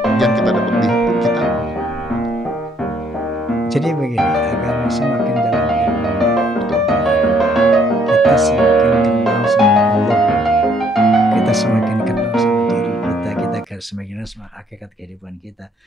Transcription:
X:1
M:2/4
L:1/16
Q:1/4=88
K:Eb
V:1 name="Upright piano"
c d2 c2 B2 d | e8- | e6 z2 | g d2 e2 e2 f |
e f2 e d c2 d | e _d2 c d e2 d | e2 _d4 c d | a e2 f2 f2 g |
f ^f2 d2 c2 d | B8 |]
V:2 name="Upright piano"
[=A,,C]2 [^F,CE]2 [B,,D]2 [=F,DF]2 | [E,,G,]2 [E,EG]2 B,,2 [E,EG]2 | [E,,G,]2 [E,EG]2 B,,2 [E,EG]2 | E,,2 [G,B,E]2 B,,2 [G,B,E]2 |
E,,2 [G,B,E]2 B,,2 [G,B,E]2 | E,,2 [G,B,E]2 B,,2 [G,B,E]2 | E,,2 [G,B,E]2 B,,2 [G,B,E]2 | A,,2 [A,CE]2 E,,2 [A,CE]2 |
=A,,2 [^F,CE]2 A,,2 [F,CE]2 | B,,2 [F,B,D]2 F,,2 [F,B,D]2 |]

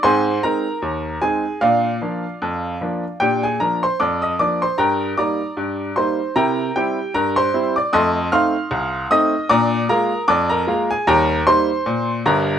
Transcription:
X:1
M:2/4
L:1/16
Q:"Swing 16ths" 1/4=76
K:Eb
V:1 name="Grand piano"
[cac']2 [Bb]4 [Aa]2 | [Fdf]8 | [Gg] [Aa] [Bb] [cc'] [dd'] [ee'] [dd'] [cc'] | [Bgb]2 [dbd']4 [cc']2 |
[Bgb]2 [Gg]2 [Bb] [cc']2 [dd'] | [ec'e']2 [fc'f']4 [ee']2 | [dbd']2 [Bb]2 [dd'] [Bb]2 [Aa] | [Bgb]2 [cc']4 [Bb]2 |]
V:2 name="Grand piano"
[A,,C]2 [A,CE]2 E,,2 [A,CE]2 | [B,,D]2 [F,B,D]2 F,,2 [F,B,D]2 | [B,,D]2 [F,B,D]2 F,,2 [F,B,D]2 | G,,2 [G,B,E]2 G,,2 [G,B,E]2 |
[C,=E]2 [G,CE]2 G,,2 [G,CE]2 | [F,,=A,]2 [A,CE]2 C,,2 [A,CE]2 | [B,,D]2 [A,B,F]2 F,,2 [A,B,F]2 | [E,,G,]2 [G,B,E]2 B,,2 [G,,,G,,]2 |]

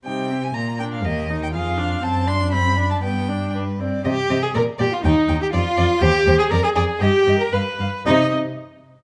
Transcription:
X:1
M:2/4
L:1/16
Q:1/4=120
K:Cm
V:1 name="Violin"
g3 a b2 g f | e3 g f4 | =a2 c'2 =b3 a | g4 z4 |
e2 e2 d2 d2 | g2 g2 d2 d2 | c2 c2 d2 d2 | e2 e2 f2 f2 |
E2 z6 |]
V:2 name="Violin"
E2 G2 F2 B2 | G2 B2 A2 F2 | c2 d2 c2 d2 | =B2 d2 B2 d2 |
G3 A B2 G F | E3 G F4 | G3 A B A A2 | G3 B =B4 |
e2 z6 |]
V:3 name="Viola"
G,2 C2 B,2 D2 | B,2 E2 F2 D2 | C2 D2 C2 D2 | =B,2 D2 D2 C2 |
G3 A B2 G F | E3 G F4 | G3 A B A A2 | G3 B =B4 |
E2 z6 |]
V:4 name="Cello" clef=bass
C,4 B,,4 | E,,4 F,,4 | ^F,,8 | G,,6 z2 |
C,2 C,2 B,,2 B,,2 | E,,2 E,,2 F,,2 F,,2 | E,,2 E,,2 F,,2 F,,2 | G,,2 G,,2 G,,2 G,,2 |
C,2 z6 |]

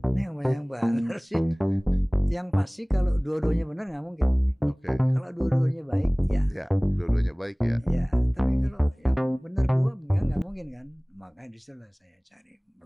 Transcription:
X:1
M:4/4
L:1/16
Q:"Swing 16ths" 1/4=115
K:Cmix
V:1 name="Analog synth bass" clef=bass
C,,2 z C, z2 B,,3 z E,,2 G,,2 ^F,,,2 | G,,,2 z G,, z2 G,,,3 z B,,,2 z4 | C,,3 D,, z C,, C,2 z C,, C,2 z G,, F,,, ^F,,, | G,,,2 z G,, G,,,2 B,,,2 z2 B,,,2 F,,,2 =B,,,2 |
C,,3 D,, z C,, C,2 z C,, C,2 z G,, F,,, ^F,,, |]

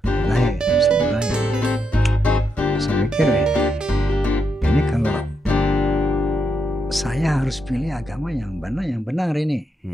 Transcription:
X:1
M:4/4
L:1/8
Q:"Swing" 1/4=172
K:Gm
V:1 name="Steel-string acoustic guitar"
z3 d2 =B ^F ^G | A =B c2 z4 | z3 d2 B F G- | G6 z2 |
z8 | z8 |]
V:2 name="Steel-string acoustic guitar"
[D,F,B,DG] [B,DG] [D,F,B,DG] z [=E,=B,D^G] z [E,B,DG] z | [E,G,CGA] [CGA] [E,G,CGA] z [E,_G,CE_A] z [E,G,CEA] z | [D,F,B,DG] [B,DG] [D,F,B,DG] z [D,F,B,DG] z [D,F,B,DG] z | [D,F,B,DG] [B,DG] [D,F,B,DG] z [D,F,B,DG] z [D,F,B,DG] z |
[G,,D,F,B,DG]8- | [G,,D,F,B,DG]8 |]
V:3 name="Upright bass" clef=bass
G,,,4 =E,,,4 | A,,,4 _A,,,4 | G,,,4 D,,4 | G,,,4 D,,4 |
G,,,8- | G,,,8 |]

